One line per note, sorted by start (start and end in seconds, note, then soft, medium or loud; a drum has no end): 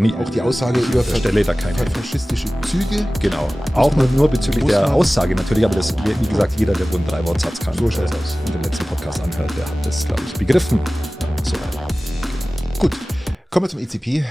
0.00 0.88 B3 medium
0.00 0.88 E4 medium
0.00 0.88 G4 medium
0.00 0.88 E5 medium
0.75 snare medium
0.84 snare medium
0.92 1.42 E1 loud
0.92 6.37 B3 medium
0.92 6.37 E4 medium
0.92 6.37 G4 medium
0.92 6.37 E5 medium
0.92 kick loud
0.92 closed hi-hat loud
0.92 crash loud
1.01 cabasa soft
1.10 closed hi-hat medium
1.10 cabasa medium
1.27 snare loud
1.27 closed hi-hat loud
1.35 closed hi-hat soft
1.44 1.94 E1 loud
1.44 closed hi-hat medium
1.44 cabasa medium
1.61 closed hi-hat loud
1.78 closed hi-hat medium
1.78 cabasa medium
1.87 kick loud
1.95 snare loud
1.95 closed hi-hat loud
2.04 snare soft
2.12 kick loud
2.12 closed hi-hat medium
2.12 cabasa medium
2.29 2.80 E1 loud
2.29 kick loud
2.29 closed hi-hat medium
2.38 cabasa soft
2.47 closed hi-hat medium
2.47 cabasa medium
2.64 snare loud
2.64 closed hi-hat medium
2.72 closed hi-hat soft
2.81 3.31 E1 loud
2.81 open hi-hat medium
2.81 cabasa medium
2.98 snare soft
2.98 closed hi-hat loud
3.15 kick loud
3.15 closed hi-hat medium
3.15 cabasa medium
3.24 snare soft
3.32 3.65 E1 medium
3.32 snare loud
3.32 closed hi-hat medium
3.41 kick loud
3.50 snare soft
3.50 closed hi-hat medium
3.50 cabasa medium
3.67 4.17 E1 loud
3.67 kick loud
3.67 closed hi-hat medium
3.75 cabasa soft
3.84 closed hi-hat medium
3.84 cabasa medium
4.01 snare loud
4.01 closed hi-hat medium
4.09 closed hi-hat soft
4.18 4.68 E1 loud
4.18 closed hi-hat medium
4.18 cabasa medium
4.35 closed hi-hat medium
4.52 closed hi-hat medium
4.52 cabasa medium
4.61 kick loud
4.70 snare loud
4.70 closed hi-hat medium
4.78 snare soft
4.87 kick loud
4.87 closed hi-hat medium
4.87 cabasa medium
5.04 5.54 E1 loud
5.04 kick loud
5.04 closed hi-hat medium
5.12 cabasa soft
5.21 closed hi-hat medium
5.21 cabasa medium
5.38 snare loud
5.38 closed hi-hat medium
5.47 closed hi-hat soft
5.55 6.40 D2 loud
5.55 open hi-hat medium
5.55 cabasa medium
5.72 snare soft
5.72 closed hi-hat medium
5.90 kick loud
5.90 closed hi-hat medium
5.90 cabasa medium
5.98 snare soft
6.07 snare loud
6.07 closed hi-hat medium
6.15 kick loud
6.15 closed hi-hat soft
6.24 snare soft
6.24 closed hi-hat medium
6.24 cabasa medium
6.41 6.91 D2 loud
6.41 11.86 D4 medium
6.41 11.86 F#4 medium
6.41 11.86 A4 medium
6.41 11.86 F#5 medium
6.41 kick loud
6.41 closed hi-hat medium
6.49 cabasa soft
6.58 closed hi-hat medium
6.58 cabasa medium
6.75 snare loud
6.75 closed hi-hat medium
6.84 closed hi-hat soft
6.92 7.42 D2 loud
6.92 closed hi-hat medium
6.92 cabasa medium
7.09 closed hi-hat medium
7.27 closed hi-hat medium
7.27 cabasa medium
7.35 kick loud
7.44 snare loud
7.44 closed hi-hat medium
7.52 snare soft
7.61 kick loud
7.61 closed hi-hat medium
7.61 cabasa medium
7.78 8.28 D2 loud
7.78 kick loud
7.78 closed hi-hat medium
7.87 cabasa soft
7.95 closed hi-hat medium
7.95 cabasa medium
8.12 snare loud
8.12 closed hi-hat loud
8.21 closed hi-hat soft
8.29 8.80 D2 loud
8.29 open hi-hat medium
8.29 cabasa medium
8.47 snare soft
8.47 closed hi-hat loud
8.64 kick loud
8.64 closed hi-hat medium
8.64 cabasa medium
8.72 snare soft
8.81 9.14 D2 loud
8.81 snare loud
8.81 closed hi-hat medium
8.90 kick loud
8.98 snare soft
8.98 closed hi-hat medium
8.98 cabasa medium
9.15 9.65 D2 loud
9.15 kick loud
9.15 closed hi-hat loud
9.24 cabasa soft
9.32 closed hi-hat medium
9.32 cabasa medium
9.49 snare loud
9.49 closed hi-hat loud
9.58 closed hi-hat soft
9.67 10.17 D2 loud
9.67 closed hi-hat medium
9.67 cabasa medium
9.84 closed hi-hat loud
10.01 closed hi-hat medium
10.01 cabasa medium
10.10 kick loud
10.18 snare loud
10.18 closed hi-hat loud
10.27 snare soft
10.35 kick loud
10.35 closed hi-hat medium
10.35 cabasa medium
10.52 11.02 D2 loud
10.52 kick loud
10.52 closed hi-hat loud
10.61 cabasa soft
10.69 closed hi-hat medium
10.69 cabasa medium
10.87 snare loud
10.87 closed hi-hat loud
10.95 closed hi-hat soft
11.04 snare soft
11.04 open hi-hat medium
11.04 cabasa medium
11.12 closed hi-hat soft
11.12 cabasa soft
11.21 11.54 D2 loud
11.21 snare soft
11.21 closed hi-hat loud
11.38 kick loud
11.38 closed hi-hat medium
11.38 cabasa medium
11.47 kick medium
11.47 snare soft
11.55 11.71 F#1 medium
11.55 snare loud
11.55 closed hi-hat loud
11.64 kick loud
11.64 snare soft
11.64 closed hi-hat soft
11.72 11.88 D2 loud
11.72 snare soft
11.72 closed hi-hat medium
11.72 cabasa medium
11.89 12.40 E1 medium
11.89 13.35 E4 medium
11.89 13.35 G4 medium
11.89 13.35 B4 medium
11.89 13.35 G5 medium
11.89 kick loud
11.89 closed hi-hat loud
11.89 crash medium
11.98 cabasa soft
12.07 closed hi-hat medium
12.07 cabasa medium
12.24 snare loud
12.24 closed hi-hat loud
12.32 closed hi-hat soft
12.41 12.91 E1 loud
12.41 closed hi-hat medium
12.41 cabasa medium
12.58 closed hi-hat loud
12.75 closed hi-hat medium
12.75 cabasa medium
12.84 kick loud
12.92 snare loud
12.92 closed hi-hat medium
13.01 snare medium
13.10 kick loud
13.10 closed hi-hat medium
13.10 cabasa medium
13.27 13.35 E1 loud
13.27 kick loud
13.27 closed hi-hat loud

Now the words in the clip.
Ja, auch die Aussage über Stelle da keine faschistische Züge. Genau. Auch nur, nur bezüglich der Aussage natürlich, aber das, wie gesagt, jeder, der wohl einen Drei-Wort-Satz kann so äh, aus. und den letzten Podcast anhört, der hat das, glaube ich, begriffen. Ähm, soweit. Genau. Gut. Kommen wir zum ECP.